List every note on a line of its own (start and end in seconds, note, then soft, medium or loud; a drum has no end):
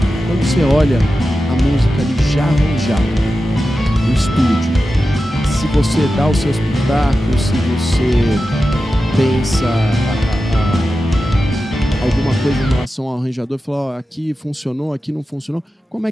0.01 0.39 A1 loud
0.01 0.40 A2 medium
0.01 0.41 E3 loud
0.01 0.41 A3 medium
0.01 kick loud
0.01 open hi-hat medium
0.41 0.60 C2 loud
0.41 0.60 C3 medium
0.41 0.61 G3 medium
0.41 0.61 C4 loud
0.41 snare loud
0.41 open hi-hat medium
0.60 0.98 A1 loud
0.60 0.99 A2 medium
0.60 1.00 E3 medium
0.60 1.00 A3 medium
0.71 kick medium
0.80 kick loud
0.80 open hi-hat medium
1.00 1.19 G1 loud
1.00 1.19 G2 loud
1.00 1.19 D3 medium
1.00 1.20 G3 loud
1.00 kick medium
1.19 1.57 E2 loud
1.19 1.58 E3 medium
1.19 1.59 B3 loud
1.19 1.60 E4 loud
1.19 snare loud
1.19 open hi-hat medium
1.59 1.78 A1 loud
1.59 1.79 A2 medium
1.59 1.79 E3 medium
1.59 1.80 A3 medium
1.59 kick loud
1.59 open hi-hat medium
1.79 1.98 G1 medium
1.79 1.98 G2 medium
1.79 1.98 D3 medium
1.79 1.99 G3 medium
1.79 kick medium
1.98 muted overdriven electric guitar stroke medium
1.98 muted picked electric bass stroke soft
1.98 snare loud
1.98 open hi-hat medium
2.18 2.55 D2 loud
2.18 2.57 D3 medium
2.18 2.58 A3 medium
2.18 2.58 D4 medium
2.18 kick loud
2.37 open hi-hat medium
2.58 2.95 G2 medium
2.58 2.97 G3 loud
2.58 2.97 D4 medium
2.58 2.98 G4 loud
2.58 kick medium
2.77 snare loud
2.77 open hi-hat medium
2.97 3.16 A1 loud
2.97 3.17 A2 medium
2.97 3.17 E3 loud
2.97 3.18 A3 loud
2.97 kick loud
3.16 3.54 A1 loud
3.16 3.56 A2 medium
3.16 3.57 E3 medium
3.16 3.58 A3 medium
3.16 kick loud
3.16 open hi-hat medium
3.56 3.75 C2 loud
3.56 3.75 C3 medium
3.56 3.76 G3 medium
3.56 3.77 C4 loud
3.56 3.76 B4 loud
3.56 snare loud
3.56 open hi-hat medium
3.75 4.13 A1 loud
3.75 4.14 A2 medium
3.75 4.16 E3 medium
3.75 4.16 A3 medium
3.75 3.96 C#5 medium
3.86 kick medium
3.96 4.15 E5 medium
3.96 kick medium
3.96 open hi-hat medium
4.14 4.35 G1 medium
4.14 4.34 G2 medium
4.14 4.34 D3 medium
4.14 4.36 G3 loud
4.14 4.55 E5 medium
4.14 kick medium
4.34 4.73 E2 loud
4.34 4.74 E3 medium
4.34 4.75 B3 medium
4.34 4.75 E4 loud
4.34 snare loud
4.34 open hi-hat medium
4.74 4.94 A1 loud
4.74 4.94 A2 medium
4.74 4.94 E3 medium
4.74 4.95 A3 medium
4.74 4.89 C6 loud
4.74 kick loud
4.74 open hi-hat medium
4.89 5.01 A5 medium
4.94 5.13 G1 medium
4.94 5.14 G2 medium
4.94 5.14 D3 medium
4.94 5.15 G3 medium
4.94 kick medium
5.03 5.15 G5 medium
5.14 muted overdriven electric guitar stroke medium
5.14 muted picked electric bass stroke soft
5.14 snare loud
5.14 open hi-hat medium
5.18 5.31 E5 medium
5.31 5.53 D3 medium
5.31 5.53 A3 loud
5.31 5.43 G5 medium
5.36 5.54 D2 loud
5.36 5.55 D4 medium
5.44 5.55 E5 medium
5.44 kick medium
5.53 5.92 A1 loud
5.53 5.93 A2 medium
5.53 5.93 E3 medium
5.53 5.94 A3 medium
5.53 5.69 C5 medium
5.53 kick loud
5.53 open hi-hat medium
5.69 5.81 A4 medium
5.74 kick medium
5.82 5.94 C5 medium
5.93 6.13 G2 loud
5.93 6.13 G3 loud
5.93 6.13 D4 medium
5.93 6.14 G4 loud
5.93 6.14 A4 loud
5.93 snare loud
5.93 open hi-hat medium
6.13 6.32 G1 loud
6.13 6.33 G2 medium
6.13 6.33 D3 medium
6.13 6.34 G3 loud
6.33 6.71 A1 loud
6.33 6.73 A2 medium
6.33 6.73 E3 medium
6.33 6.74 A3 loud
6.33 kick loud
6.33 open hi-hat medium
6.73 6.92 C2 loud
6.73 6.92 C3 medium
6.73 6.93 G3 medium
6.73 6.94 C4 loud
6.73 snare loud
6.73 open hi-hat medium
6.93 7.31 A1 loud
6.93 7.32 A2 medium
6.93 7.33 E3 medium
6.93 7.34 A3 medium
7.03 kick medium
7.13 kick loud
7.13 open hi-hat medium
7.32 7.52 G1 loud
7.32 7.52 G2 loud
7.32 7.52 D3 loud
7.32 7.53 G3 loud
7.32 kick medium
7.52 7.90 E2 medium
7.52 7.91 E3 medium
7.52 7.92 B3 loud
7.52 7.93 E4 loud
7.52 snare loud
7.52 open hi-hat medium
7.91 8.11 A1 loud
7.91 8.12 A2 medium
7.91 8.12 E3 medium
7.91 8.13 A3 medium
7.91 8.07 C6 loud
7.91 kick loud
7.91 open hi-hat medium
8.08 8.31 G2 loud
8.08 8.20 A5 medium
8.12 8.32 G1 medium
8.12 8.32 D3 medium
8.12 8.32 G3 loud
8.12 kick medium
8.22 8.37 G5 medium
8.31 muted picked electric bass stroke soft
8.31 muted overdriven electric guitar stroke medium
8.31 snare loud
8.31 open hi-hat medium
8.37 8.48 E5 loud
8.48 8.72 D3 medium
8.48 8.60 G5 loud
8.52 8.71 D2 medium
8.52 8.72 A3 medium
8.52 8.72 D4 medium
8.62 8.74 E5 medium
8.62 kick loud
8.72 9.10 A1 loud
8.72 9.12 A2 medium
8.72 9.11 E3 loud
8.72 9.12 A3 loud
8.72 8.87 C5 loud
8.72 kick loud
8.72 open hi-hat medium
8.87 8.99 A4 medium
8.93 kick medium
8.99 9.12 C5 medium
9.11 9.31 G2 loud
9.11 9.31 G3 medium
9.11 9.32 D4 medium
9.11 9.32 G4 loud
9.11 snare loud
9.11 open hi-hat medium
9.16 9.33 A4 loud
9.32 9.51 G1 medium
9.32 9.51 G2 medium
9.32 9.52 D3 loud
9.32 9.53 G3 loud
9.53 9.90 A1 loud
9.53 9.92 A2 medium
9.53 9.92 E3 medium
9.53 9.93 A3 medium
9.53 9.74 E5 loud
9.53 kick loud
9.53 crash medium
9.74 10.12 G5 loud
9.92 10.12 C2 loud
9.92 10.12 C3 medium
9.92 10.12 G3 medium
9.92 10.13 C4 loud
9.92 snare loud
9.92 open hi-hat medium
10.13 10.50 A1 medium
10.13 10.52 A2 medium
10.13 10.52 E3 medium
10.13 10.53 A3 medium
10.13 10.51 A5 loud
10.22 kick loud
10.32 kick loud
10.32 open hi-hat medium
10.53 10.71 G1 medium
10.53 10.72 G2 loud
10.53 10.71 D3 medium
10.53 10.72 G3 loud
10.53 10.73 E5 loud
10.53 kick medium
10.72 11.10 E2 medium
10.72 11.11 E3 loud
10.72 11.11 B3 loud
10.72 11.12 E4 loud
10.72 snare loud
10.72 open hi-hat medium
11.12 11.31 A1 loud
11.12 11.32 A2 medium
11.12 11.32 E3 medium
11.12 11.33 A3 loud
11.12 11.34 E5 loud
11.12 kick loud
11.12 open hi-hat medium
11.32 11.50 G1 loud
11.32 11.51 G2 medium
11.32 11.52 D3 loud
11.32 11.52 G3 loud
11.32 11.71 G5 loud
11.32 kick medium
11.52 muted overdriven electric guitar stroke medium
11.52 muted picked electric bass stroke soft
11.52 snare loud
11.52 open hi-hat medium
11.72 11.90 D2 loud
11.72 11.91 D3 medium
11.72 11.91 A3 medium
11.72 11.91 D4 loud
11.72 11.90 A5 loud
11.82 kick medium
11.91 12.29 A1 loud
11.91 12.30 A2 medium
11.91 12.30 E3 loud
11.91 12.31 A3 medium
11.91 12.68 A5 loud
11.91 kick loud
11.91 open hi-hat medium
12.11 kick medium
12.30 12.49 G2 loud
12.30 12.50 G3 medium
12.30 12.51 D4 loud
12.30 12.51 G4 loud
12.30 snare loud
12.30 open hi-hat medium
12.50 12.69 G1 loud
12.50 12.70 G2 loud
12.50 12.70 D3 loud
12.50 12.71 G3 loud
12.70 12.86 A1 loud
12.70 12.86 A2 medium
12.70 12.86 E3 medium
12.70 12.86 A3 loud
12.70 kick loud
12.70 open hi-hat medium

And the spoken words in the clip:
quando você olha a música ali já arranjada no estúdio, se você dá os seus pitacos, se você pensa a, a, a alguma coisa em relação ao arranjador, fala, oh, aqui funcionou, aqui não funcionou, como é